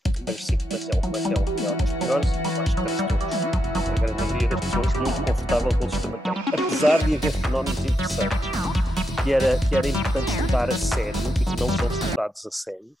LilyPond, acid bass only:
\new Staff \with { instrumentName = "Acid bass" } { \clef bass \time 4/4 \key e \dorian \tempo 4 = 138 fis16 r16 fis16 r8. g16 r8 fis16 r16 g16 g16 g'16 e16 fis'16 | fis16 r16 fis16 r8. g16 r8 fis16 r16 g16 g16 g'16 e16 fis'16 | fis16 r16 fis16 r8. g16 r8 fis16 r16 g16 g16 g'16 e16 fis'16 | fis16 r16 fis16 r8. g16 r8 fis16 g16 cis'16 fis'16 e16 fis16 fis'16 |
fis16 r16 fis16 r8. g16 r8 fis16 r16 g16 g16 g'16 e16 fis'16 | fis16 r16 fis16 r8. g16 r8 fis16 r16 g16 g16 g'16 e16 fis'16 | fis16 r16 fis16 r8. g16 r8 fis16 r16 g16 g16 g'16 e16 fis'16 | }